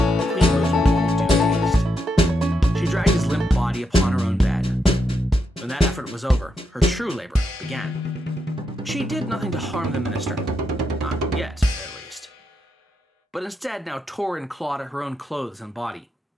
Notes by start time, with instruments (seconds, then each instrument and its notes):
Already playing: fingered electric bass A1, steel-string acoustic guitar A2 E3 A3 C#4, five-string banjo C#4
0.00 steel-string acoustic guitar A4
0.08 five-string banjo E4
0.19 steel-string acoustic guitar E3 A3 C#4 A4, five-string banjo C#4, snare
0.30 five-string banjo A4
0.40 fingered electric bass E2, steel-string acoustic guitar A2 E3 A3 C#4 A4, five-string banjo C#4, kick, snare, tambourine
0.53 five-string banjo C#5
0.62 steel-string acoustic guitar E3 A3 C#4 A4, five-string banjo C#4, snare
0.73 steel-string acoustic guitar A3 C#4 A4, five-string banjo E4
0.85 fingered electric bass A1, five-string banjo C#4, kick, snare
0.96 steel-string acoustic guitar A3 C#4 A4, five-string banjo A4
1.07 five-string banjo C#4, snare
1.20 five-string banjo C#5
1.29 fingered electric bass A1, steel-string acoustic guitar A2 E3 A3 C#4 A4, five-string banjo C#4, kick, snare, tambourine
1.40 steel-string acoustic guitar A3 C#4 A4, five-string banjo E4
1.51 steel-string acoustic guitar E3 A3 C#4 A4, five-string banjo C#4, snare
1.62 steel-string acoustic guitar A3 C#4 A4, five-string banjo A4
1.74 fingered electric bass A1, five-string banjo C#4, kick, snare
1.85 five-string banjo E4
1.96 five-string banjo C#4, snare
2.07 five-string banjo A4
2.18 fingered electric bass E2, five-string banjo C#4, kick, snare
2.29 five-string banjo C#5
2.40 five-string banjo C#4, snare
2.52 five-string banjo E4
2.62 fingered electric bass A1, five-string banjo C#4, kick, snare
2.75 five-string banjo A4
2.85 five-string banjo C#4, snare
2.97 five-string banjo C#5
3.06 fingered electric bass A1, five-string banjo C#4, kick, snare
3.19 five-string banjo E4
3.29 five-string banjo C#4, snare
3.40 five-string banjo A4
3.50 fingered electric bass B1, kick, snare
3.73 snare
3.94 fingered electric bass F#2, kick, snare
4.17 snare
4.39 fingered electric bass B1, kick, snare
4.63 snare
4.85 fingered electric bass B1, kick, snare
5.08 snare
5.32 kick, snare
5.56 snare
5.68 snare
5.81 kick, snare
6.06 snare
6.30 kick, snare
6.56 snare
6.82 kick, snare
7.09 snare
7.35 kick, crash
7.63 high tom
7.73 high tom
7.84 high tom
7.95 high tom
8.05 high tom
8.15 high tom
8.26 high tom
8.37 high tom
8.47 high tom
8.58 mid tom
8.68 mid tom
8.78 mid tom
8.89 mid tom
9.00 mid tom
9.10 mid tom
9.21 mid tom
9.32 mid tom
9.42 mid tom
9.52 mid tom
9.63 mid tom
9.73 mid tom
9.84 mid tom
9.94 mid tom
10.05 mid tom
10.15 mid tom
10.26 mid tom
10.37 mid tom
10.47 floor tom
10.59 floor tom
10.69 floor tom
10.79 floor tom
10.90 floor tom
11.01 floor tom
11.11 floor tom
11.21 floor tom
11.32 floor tom
11.62 kick, crash